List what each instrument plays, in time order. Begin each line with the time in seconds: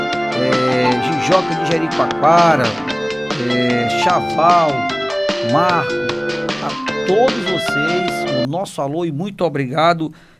Already playing: analog synth pad C4 D4 F4 A4, lead electric guitar F5
0.12 fingered electric bass D2, vibraphone F4, kick, closed hi-hat
0.32 vibraphone E4, lead electric guitar D5, closed hi-hat
0.52 vibraphone D4, lead electric guitar E5, snare, closed hi-hat
0.68 lead electric guitar F5 G5
0.72 fingered electric bass A1, vibraphone C4, kick, closed hi-hat
0.84 lead electric guitar A5
0.90 fingered electric bass G1, analog synth pad B3 D4 F4 A4, vibraphone G4, lead electric guitar G5, kick, closed hi-hat
1.12 closed hi-hat
1.32 vibraphone F4, snare, closed hi-hat
1.51 vibraphone G4, closed hi-hat
1.71 fingered electric bass G1, kick, closed hi-hat
1.91 fingered electric bass G1, vibraphone F4, snare, closed hi-hat
2.10 fingered electric bass D2, vibraphone F4, kick
2.24 high tom
2.31 vibraphone E4
2.37 snare
2.51 vibraphone D4, mid tom
2.64 snare
2.70 vibraphone C4
2.78 floor tom
2.89 fingered electric bass D2, vibraphone A4, lead electric guitar C5, kick, closed hi-hat
3.10 fingered electric bass D2, kick, closed hi-hat
3.30 vibraphone F4, snare, closed hi-hat
3.50 fingered electric bass D2, vibraphone G4, lead electric guitar E5, closed hi-hat
3.70 fingered electric bass D2, lead electric guitar F5, kick, closed hi-hat
3.90 vibraphone F4, closed hi-hat
4.02 lead electric guitar A5
4.09 fingered electric bass D2, vibraphone F4, lead electric guitar G5, kick, closed hi-hat
4.30 vibraphone E4, closed hi-hat
4.50 vibraphone D4, lead electric guitar F5, snare, closed hi-hat
4.69 fingered electric bass G#1, vibraphone C4, kick, closed hi-hat
4.89 fingered electric bass G1, vibraphone G4, lead electric guitar E5, kick, closed hi-hat
5.10 lead electric guitar D5, closed hi-hat
5.29 vibraphone F4, snare, closed hi-hat
5.49 vibraphone G4, closed hi-hat
5.69 fingered electric bass G1, lead electric guitar B4, kick, closed hi-hat
5.89 fingered electric bass G1, vibraphone F4, closed hi-hat
6.09 fingered electric bass D2, vibraphone F4, kick, snare, closed hi-hat
6.29 vibraphone E4, snare, closed hi-hat
6.49 vibraphone D4, snare, closed hi-hat
6.69 vibraphone C4, snare, closed hi-hat
6.88 fingered electric bass D2, vibraphone A4, lead electric guitar C5, kick, closed hi-hat
7.08 fingered electric bass D2, kick, closed hi-hat
7.28 vibraphone F4, snare, closed hi-hat
7.46 fingered electric bass D2, vibraphone G4, lead electric guitar E5, closed hi-hat
7.66 fingered electric bass D2, lead electric guitar F5, kick, closed hi-hat
7.87 vibraphone F4, lead electric guitar F5, snare, closed hi-hat
8.08 fingered electric bass D2, vibraphone F4, kick, closed hi-hat
8.26 vibraphone E4, lead electric guitar D5, closed hi-hat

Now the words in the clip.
é, Jijoca de Jericoacoara, é, Chaval, Marco, a todos vocês, o nosso alô e muito obrigado